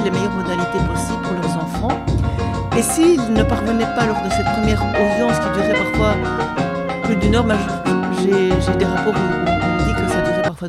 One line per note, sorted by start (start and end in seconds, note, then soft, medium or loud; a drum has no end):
0.00 0.11 C3 medium
0.00 0.44 A#3 medium
0.00 0.44 C#4 medium
0.00 0.45 F4 medium
0.00 0.12 A4 soft
0.00 2.03 A#4 medium
0.00 0.11 C5 soft
0.00 0.11 F5 soft
0.12 0.68 A#1 medium
0.12 0.75 A#2 medium
0.12 0.42 F4 medium
0.12 0.43 A#4 medium
0.12 0.43 C#5 medium
0.12 0.43 F5 medium
0.12 pandeiro medium
0.12 maracas medium
0.12 surdo medium
0.31 pandeiro soft
0.31 maracas soft
0.43 0.76 A#3 medium
0.43 0.76 C#4 soft
0.43 0.76 F4 medium
0.43 muted cavaquinho stroke soft
0.43 pandeiro medium
0.59 0.92 A#4 soft
0.59 0.92 C#5 medium
0.59 0.91 F5 medium
0.59 pandeiro medium
0.59 maracas medium
0.78 1.39 F2 medium
0.78 1.33 F2 medium
0.78 pandeiro medium
0.78 maracas medium
0.78 surdo medium
0.94 1.37 A#3 medium
0.94 1.37 C#4 medium
0.94 1.38 F4 medium
0.94 1.08 A#4 soft
0.94 1.08 C#5 soft
0.94 1.09 F5 soft
0.94 pandeiro soft
0.94 maracas soft
1.08 1.24 F4 soft
1.08 1.24 A#4 medium
1.08 1.24 C#5 medium
1.08 1.22 F5 soft
1.08 pandeiro medium
1.08 maracas medium
1.24 1.41 A#4 medium
1.24 1.40 C#5 medium
1.24 1.40 F5 medium
1.24 pandeiro medium
1.24 maracas medium
1.42 1.97 F2 medium
1.42 2.04 A#2 medium
1.42 1.85 A#3 soft
1.42 1.86 C#4 soft
1.42 1.57 F4 medium
1.42 1.86 F4 medium
1.42 1.57 A#4 medium
1.42 1.58 C#5 medium
1.42 1.58 F5 medium
1.42 pandeiro medium
1.42 maracas medium
1.42 surdo medium
1.59 1.73 A#4 soft
1.59 1.74 C#5 soft
1.59 1.74 F5 soft
1.59 pandeiro soft
1.59 maracas soft
1.74 muted cavaquinho stroke soft
1.74 pandeiro medium
1.74 tamborim medium
1.74 surdo medium
1.89 2.33 A#3 medium
1.89 2.33 C#4 medium
1.89 2.33 F4 medium
1.89 2.21 A#4 soft
1.89 2.21 C#5 medium
1.89 2.21 F5 medium
1.89 pandeiro medium
1.89 tamborim medium
1.89 maracas medium
2.07 2.68 F2 medium
2.07 2.34 A#2 medium
2.07 surdo medium
2.07 pandeiro medium
2.07 maracas medium
2.07 surdo loud
2.23 2.37 A#4 soft
2.23 2.38 C#5 soft
2.23 2.38 F5 medium
2.23 surdo medium
2.23 pandeiro soft
2.23 maracas soft
2.38 2.66 C2 medium
2.38 2.57 A#3 medium
2.38 2.57 C#4 soft
2.38 2.53 F4 medium
2.38 2.58 F4 soft
2.38 2.53 A#4 medium
2.38 2.53 C#5 medium
2.38 2.52 F5 medium
2.38 pandeiro medium
2.38 maracas medium
2.38 surdo medium
2.53 2.70 A#4 soft
2.53 2.69 C#5 soft
2.53 2.69 F5 soft
2.53 pandeiro medium
2.53 maracas medium
2.53 surdo medium
2.71 3.26 C#2 medium
2.71 3.32 C#3 medium
2.71 2.90 G#3 medium
2.71 2.90 C4 medium
2.71 3.02 F4 medium
2.71 2.91 F4 medium
2.71 3.02 C5 medium
2.71 3.03 C#5 medium
2.71 3.03 F5 medium
2.71 pandeiro medium
2.71 tamborim medium
2.71 maracas medium
2.71 surdo medium
2.89 pandeiro soft
2.89 tamborim medium
2.89 maracas soft
3.03 3.33 G#3 medium
3.03 3.34 C4 medium
3.03 3.34 F4 medium
3.03 muted cavaquinho stroke soft
3.03 pandeiro medium
3.03 tamborim medium
3.03 maracas medium
3.18 3.51 C5 medium
3.18 3.50 C#5 medium
3.18 3.49 F5 medium
3.18 pandeiro medium
3.18 maracas medium
3.35 3.97 G#2 soft
3.35 3.90 C#3 loud
3.35 3.68 C#5 medium
3.35 pandeiro medium
3.35 tamborim medium
3.35 maracas medium
3.35 surdo loud
3.52 3.95 G#3 medium
3.52 3.95 C4 medium
3.52 3.96 F4 medium
3.52 3.66 C5 soft
3.52 3.67 C#5 soft
3.52 3.67 F5 soft
3.52 pandeiro soft
3.52 tamborim medium
3.52 maracas soft
3.66 3.82 F4 soft
3.66 3.82 C5 soft
3.66 3.81 C#5 medium
3.66 4.30 F5 loud
3.66 3.80 F5 medium
3.66 pandeiro medium
3.66 maracas medium
3.81 3.98 C5 soft
3.81 3.98 C#5 medium
3.81 3.97 F5 medium
3.81 pandeiro medium
3.81 tamborim medium
3.81 maracas medium
4.00 4.41 C#2 medium
4.00 4.61 C#3 medium
4.00 4.30 G#3 medium
4.00 4.30 A#3 medium
4.00 4.31 F4 medium
4.00 4.15 A#4 medium
4.00 4.15 C#5 medium
4.00 4.15 F5 medium
4.00 4.14 G#5 medium
4.00 pandeiro medium
4.00 tamborim medium
4.00 maracas medium
4.00 surdo medium
4.15 4.30 C#5 soft
4.15 4.31 F5 soft
4.15 4.30 G#5 soft
4.15 pandeiro soft
4.15 maracas soft
4.31 4.92 F5 loud
4.31 muted cavaquinho stroke soft
4.31 pandeiro medium
4.31 tamborim medium
4.31 maracas medium
4.31 surdo medium
4.46 4.61 C#2 medium
4.46 4.74 G#3 medium
4.46 4.74 A#3 medium
4.46 4.74 F4 medium
4.46 4.79 C#5 medium
4.46 4.79 F5 medium
4.46 4.78 G#5 medium
4.46 pandeiro medium
4.46 tamborim medium
4.46 maracas medium
4.63 5.19 C#2 medium
4.63 5.25 C#3 medium
4.63 pandeiro medium
4.63 maracas medium
4.63 surdo loud
4.80 5.08 G#3 medium
4.80 5.08 A#3 medium
4.80 5.08 F4 medium
4.80 4.94 C#5 soft
4.80 4.94 F5 medium
4.80 4.95 G#5 medium
4.80 pandeiro soft
4.80 maracas soft
4.94 5.10 A#4 medium
4.94 5.10 C#5 medium
4.94 5.45 D#5 medium
4.94 5.09 F5 medium
4.94 5.09 G#5 medium
4.94 pandeiro medium
4.94 tamborim medium
5.10 5.55 F#3 medium
5.10 5.55 A#3 medium
5.10 5.55 D#4 medium
5.10 5.27 C#5 soft
5.10 5.26 F5 soft
5.10 5.26 G#5 soft
5.10 pandeiro soft
5.10 maracas medium
5.27 5.83 D#2 medium
5.27 5.89 D#3 medium
5.27 5.58 F#4 medium
5.27 5.58 A#4 medium
5.27 5.59 D#5 medium
5.27 5.59 F#5 medium
5.27 pandeiro medium
5.27 tamborim medium
5.27 maracas medium
5.27 surdo medium
5.44 5.59 C#5 medium
5.44 pandeiro soft
5.44 tamborim medium
5.44 maracas soft
5.58 6.03 F#3 soft
5.58 6.03 A#3 medium
5.58 6.04 D#4 medium
5.58 5.73 D#5 loud
5.58 muted cavaquinho stroke soft
5.58 pandeiro medium
5.58 tamborim medium
5.73 6.07 A#4 soft
5.73 6.24 C5 medium
5.73 6.07 D#5 medium
5.73 6.06 F#5 medium
5.73 pandeiro medium
5.73 maracas medium
5.92 6.54 A#2 medium
5.92 6.48 D#3 loud
5.92 pandeiro medium
5.92 tamborim medium
5.92 maracas medium
5.92 surdo loud
6.09 6.52 F#3 medium
6.09 6.52 A#3 medium
6.09 6.53 D#4 medium
6.09 6.22 A#4 soft
6.09 6.23 D#5 soft
6.09 6.24 F#5 soft
6.09 pandeiro soft
6.09 tamborim medium
6.09 maracas soft
6.22 6.39 F#4 soft
6.22 6.38 A#4 medium
6.22 6.39 A#4 medium
6.22 6.38 D#5 medium
6.22 6.37 F#5 medium
6.22 pandeiro medium
6.22 maracas medium
6.38 6.55 A#4 medium
6.38 6.56 A#4 medium
6.38 6.55 D#5 medium
6.38 6.54 F#5 medium
6.38 pandeiro medium
6.38 tamborim medium
6.38 maracas medium
6.56 6.98 F2 medium
6.56 7.18 F3 medium
6.56 7.00 C#4 medium
6.56 6.71 F4 medium
6.56 7.00 G#4 medium
6.56 6.72 C5 medium
6.56 6.89 C#5 medium
6.56 6.72 C#5 medium
6.56 6.72 F5 medium
6.56 pandeiro medium
6.56 tamborim medium
6.56 maracas medium
6.56 surdo medium
6.73 6.86 C5 soft
6.73 6.86 C#5 soft
6.73 6.87 F5 soft
6.73 pandeiro soft
6.73 maracas soft
6.87 7.53 C5 medium
6.87 muted cavaquinho stroke soft
6.87 pandeiro medium
6.87 tamborim medium
7.02 7.18 F2 medium
7.02 7.48 C4 medium
7.02 7.48 C#4 medium
7.02 7.48 G#4 medium
7.02 7.36 C5 medium
7.02 7.35 F5 medium
7.02 pandeiro medium
7.02 tamborim medium
7.02 maracas medium
7.21 7.76 F2 medium
7.21 7.83 F3 medium
7.21 pandeiro medium
7.21 maracas medium
7.21 surdo loud
7.37 7.51 C5 soft
7.37 7.52 C#5 soft
7.37 7.52 F5 medium
7.37 pandeiro soft
7.37 maracas soft
7.51 7.74 C4 medium
7.51 7.74 C#4 soft
7.51 7.67 F4 medium
7.51 7.75 G#4 medium
7.51 7.68 C5 medium
7.51 7.67 C#5 medium
7.51 7.66 F5 medium
7.51 pandeiro medium
7.51 tamborim medium
7.51 maracas medium
7.67 7.85 C5 soft
7.67 7.84 C#5 soft
7.67 7.83 F5 medium
7.67 pandeiro medium
7.67 maracas medium
7.85 8.40 F#2 medium
7.85 8.47 F#3 medium
7.85 8.13 A#3 medium
7.85 8.13 C#4 medium
7.85 8.17 F#4 medium
7.85 8.14 F#4 medium
7.85 8.17 A#4 medium
7.85 8.17 C#5 medium
7.85 8.18 F#5 medium
7.85 pandeiro medium
7.85 tamborim medium
7.85 maracas medium
7.85 surdo medium
8.03 pandeiro soft
8.03 tamborim medium
8.03 maracas soft
8.17 8.48 A#3 medium
8.17 8.48 C#4 medium
8.17 8.48 F#4 medium
8.17 muted cavaquinho stroke soft
8.17 pandeiro medium
8.17 tamborim medium
8.31 8.65 A#4 medium
8.31 8.65 C#5 medium
8.31 8.64 F#5 medium
8.31 pandeiro medium
8.31 maracas medium
8.50 9.05 F2 loud
8.50 9.11 C#3 medium
8.50 8.83 C#5 medium
8.50 pandeiro medium
8.50 tamborim medium
8.50 maracas medium
8.50 surdo loud
8.66 9.10 A#3 medium
8.66 9.10 C#4 medium
8.66 9.10 F#4 medium
8.66 8.80 A#4 soft
8.66 8.80 C#5 soft
8.66 8.81 F#5 soft
8.66 pandeiro soft
8.66 tamborim medium
8.66 maracas soft
8.80 8.96 F#4 soft
8.80 8.96 A#4 medium
8.80 8.95 C#5 medium
8.80 9.46 F5 loud
8.80 8.94 F#5 medium
8.80 pandeiro medium
8.95 9.12 A#4 medium
8.95 9.13 C#5 medium
8.95 9.12 F#5 medium
8.95 pandeiro medium
8.95 tamborim medium
8.95 maracas medium
9.12 9.56 D#2 medium
9.12 9.76 D#3 medium
9.12 9.58 F#3 medium
9.12 9.58 A#3 medium
9.12 9.59 D#4 medium
9.12 9.29 F#4 medium
9.12 9.29 A#4 medium
9.12 9.29 D#5 medium
9.12 9.28 F#5 medium
9.12 pandeiro medium
9.12 tamborim medium
9.12 maracas medium
9.12 surdo medium
9.29 9.43 A#4 soft
9.29 9.44 D#5 soft
9.29 9.44 F#5 medium
9.29 pandeiro soft
9.29 maracas soft
9.44 10.13 F5 loud
9.44 muted cavaquinho stroke soft
9.44 pandeiro medium
9.44 tamborim medium
9.44 maracas medium
9.44 surdo medium
9.60 9.76 D#2 medium
9.60 9.89 F#3 medium
9.60 9.90 A#3 medium
9.60 9.90 D#4 medium
9.60 9.93 A#4 medium
9.60 9.93 D#5 medium
9.60 pandeiro medium
9.60 tamborim medium
9.60 maracas medium
9.79 10.34 A1 medium
9.79 pandeiro medium
9.79 maracas medium
9.79 surdo loud
9.94 10.40 F#3 medium
9.94 10.40 A#3 medium
9.94 10.08 A#4 soft
9.94 10.09 D#5 medium
9.94 10.10 F#5 soft
9.94 pandeiro soft
9.94 maracas soft
9.98 10.40 D#4 medium
10.08 10.25 F#4 medium
10.08 10.25 A#4 medium
10.08 10.25 D#5 medium
10.08 10.48 D#5 loud
10.08 10.24 F#5 medium
10.08 pandeiro medium
10.08 tamborim medium
10.25 10.42 A#4 soft
10.25 10.42 D#5 soft
10.25 10.41 F#5 medium
10.25 pandeiro medium
10.25 maracas medium
10.43 10.48 G#1 medium
10.43 10.48 G#2 medium
10.43 10.48 F#3 medium
10.43 10.48 C4 medium
10.43 10.48 D#4 medium
10.43 10.48 G#4 medium
10.43 10.48 C5 medium
10.43 pandeiro medium
10.43 tamborim medium
10.43 maracas medium
10.43 surdo medium